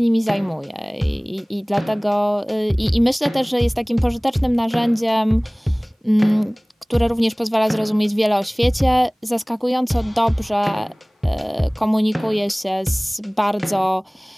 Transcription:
0.26 snare, closed hi-hat
0.63 closed hi-hat
1.01 kick, closed hi-hat
1.38 closed hi-hat
1.74 snare, closed hi-hat
2.12 closed hi-hat
2.49 closed hi-hat
2.70 kick
2.86 kick, closed hi-hat
3.23 snare, closed hi-hat
3.60 kick, closed hi-hat
3.97 kick, closed hi-hat
4.34 kick, closed hi-hat
4.70 snare, closed hi-hat
5.08 closed hi-hat
5.31 kick
5.46 closed hi-hat
5.67 kick
5.83 closed hi-hat
6.19 snare, closed hi-hat
6.56 closed hi-hat
6.94 kick, closed hi-hat
7.31 closed hi-hat
7.67 snare, closed hi-hat
8.05 closed hi-hat
8.42 closed hi-hat
8.63 kick
8.79 kick, closed hi-hat
9.90 kick, closed hi-hat, crash
10.27 kick, closed hi-hat
10.63 snare, closed hi-hat
11.01 closed hi-hat
11.23 kick
11.38 closed hi-hat
11.59 kick
11.75 closed hi-hat
12.12 snare, closed hi-hat
12.49 closed hi-hat
12.86 kick, closed hi-hat
13.24 closed hi-hat
13.60 snare, closed hi-hat

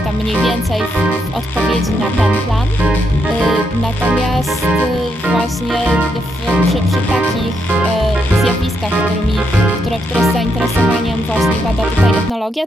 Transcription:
0.03 C2, high conga, long guiro
0.34 D#4 G4 C5, high conga, short guiro
0.50 short guiro
0.65 G2, high conga, long guiro
0.80 D#4 G4 D#5
0.94 G2 D#4 G4 C5, high conga, short guiro
1.12 short guiro
1.26 C2, high conga, long guiro
1.56 D#4 G4 D5, high conga, short guiro
1.72 high conga, short guiro
1.87 G2, low conga, long guiro
2.02 D#4 G4 C5
2.17 G2 D#4 G4 C5, short guiro
2.33 low conga, short guiro
2.48 G#1, high conga, long guiro
2.79 D#4 G#4 C5, high conga, short guiro
2.94 short guiro
3.09 D#2, high conga, long guiro
3.24 D#4 G#4 D#5
3.40 D#2 D#4 G#4 C5, high conga, short guiro
3.55 short guiro
3.71 G#1, high conga, long guiro
4.01 D#4 G#4 C5, high conga, short guiro
4.17 short guiro
4.32 D#2, high conga, long guiro
4.47 D#4 G#4 C5
4.62 D#2 D#4 G#4 C5, high conga, short guiro
4.78 short guiro
4.93 D#2, high conga, long guiro
5.23 D#4 F4 A#4, high conga, short guiro
5.40 short guiro
5.54 A#1, high conga, long guiro
5.70 D#4 F4 A#4
5.85 D2 D#4 F4 A#4, high conga, short guiro
6.01 short guiro
6.15 C2, high conga, long guiro
6.47 D#4 G4 C5, high conga, short guiro
6.57 high conga
6.62 short guiro
6.67 high conga
6.77 G2, long guiro
6.93 D#4 G4 C5
6.99 low conga
7.08 G2 D#4 G4 C5, short guiro
7.23 short guiro
7.28 low conga
7.39 F2, high conga, long guiro
7.69 F4 G#4 C5, high conga, short guiro
7.84 short guiro
8.00 C2, high conga, long guiro
8.15 F4 G#4 D#5
8.30 G#2 F4 G#4 C5, high conga, short guiro
8.46 short guiro
8.61 F2, high conga, long guiro
8.91 F4 G#4 D#5, high conga, short guiro
9.07 short guiro
9.22 C2, high conga, long guiro
9.37 F4 G#4 C5
9.53 G#2 F4 G#4 C5, high conga, low conga, short guiro
9.68 short guiro
9.84 D#2, high conga, long guiro
10.14 D#4 G4 A#4, high conga, short guiro
10.29 short guiro
10.45 A#1, high conga, long guiro
10.60 D#4 G4 C5
10.75 G2 D#4 G4 A#4, high conga, short guiro
10.91 short guiro
11.06 D#2, high conga, long guiro
11.35 D#4 G4 C5, high conga, short guiro
11.51 low conga, short guiro
11.66 A#1, high conga, long guiro
11.82 D#4 G4 A#4
11.97 G2 D#4 G4 A#4, high conga, low conga, short guiro
12.13 short guiro

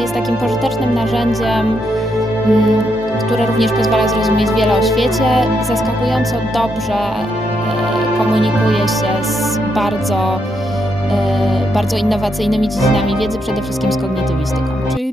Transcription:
Already playing: A1 A2 F4 A4 C5 D5 F5 A5
0.11 A3
0.44 A2 A4
0.78 A2 G4
1.11 A3
1.43 A2 G5 G6
1.76 A1 A2 A4 C5 E5 A5
2.12 A2
2.46 A3
2.80 A3
3.13 A2 G4
3.46 A2
3.79 A3
4.13 A2
4.46 A2 A4 E6
4.80 A2
5.14 A3 E4
5.48 A3
5.82 A2
6.15 A2 A6
6.50 A3
6.83 A2
7.17 A1 A2 F4 A4 C5 D5 A5
7.51 A2
7.86 A3
8.20 A3
8.54 A2 D4 G6
8.89 A2
9.24 A3
9.59 A2
9.95 G1 G2 C4 G4 D5 F5
10.32 G2
10.67 G3 B3
11.02 G3
11.37 G2
11.72 G2
12.08 G3
12.43 G2
12.78 C2 C3 D#4 G4 C5 D#5 G5 C6 D#6
13.12 C3 D#4 C5 G5 D#6
13.47 C2 C3 D#4 C5 G5
13.81 C3 D#4 C5 G5
14.16 C2 C3 D#4 C5 G5
14.49 C3 D#4 C5 G5
14.83 C2 C3 D#4 C5 G5

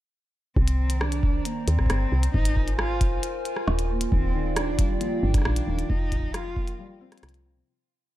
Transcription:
0.56 C2 D#3 C4 C5 D5 A#5, kick
0.68 closed hi-hat
0.90 closed hi-hat
1.01 D4, cross-stick
1.12 closed hi-hat
1.23 kick
1.45 A#3, closed hi-hat
1.68 D#2 C4, closed hi-hat
1.79 kick, cross-stick
1.82 kick
1.86 G1, kick, cross-stick, closed hi-hat
2.12 C2
2.23 closed hi-hat
2.34 G#1 D#4 F4 A#4 G#5, kick
2.45 closed hi-hat
2.56 kick
2.68 closed hi-hat
2.79 F4, cross-stick
3.01 kick, closed hi-hat
3.23 closed hi-hat
3.45 closed hi-hat
3.56 cross-stick
3.68 D#1, cross-stick
3.79 closed hi-hat
3.90 A#3
4.01 closed hi-hat
4.12 D#1 D#3 C4 D5 F5 G5, kick
4.34 D#3
4.56 D4 D#4, cross-stick, closed hi-hat
4.79 G3, kick, closed hi-hat
5.01 F3 A#3, closed hi-hat
5.23 G1 D#3 D4
5.34 kick, cross-stick, closed hi-hat
5.38 cross-stick
5.42 cross-stick
5.45 A#1 D#4, cross-stick
5.56 closed hi-hat
5.68 D#1 D#3
5.79 closed hi-hat
5.90 F1 F3 D#4, kick
6.12 F3, kick, closed hi-hat
6.16 kick
6.19 kick
6.23 kick
6.27 kick
6.31 F4, kick, cross-stick, closed hi-hat
6.56 A#3, kick
6.68 closed hi-hat
6.79 G3
7.01 C4
7.12 cross-stick, closed hi-hat
7.18 closed hi-hat
7.23 C2 F3, cross-stick, closed hi-hat
7.29 closed hi-hat
7.34 closed hi-hat
7.45 C4
7.56 C3

